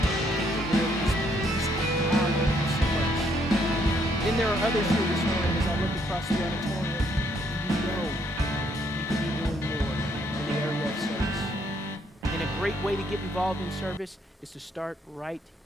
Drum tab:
CC |x---------------|----------------|----------------|----------------|
HH |--o-o-o-o-o-o-o-|o-o-o-o-o-o-o---|x-x-x-x-x-x-x-x-|x-x-x-x---------|
SD |----o------oo---|----o------oo-o-|----o-------o---|----o---oo-oo-oo|
FT |----------------|---------------o|----------------|----------------|
BD |o-----o-------o-|o-----o---------|o-------oo------|o-----o-o-------|

CC |------x---------|
HH |----------------|
SD |o---------------|
FT |----------------|
BD |o-----o---------|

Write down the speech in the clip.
And I think the Lord is pleased and proud of you so much. Then there are others here this morning as I look across the auditorium, and you know you could be doing more in the area of service. And a great way to get involved in service is to start right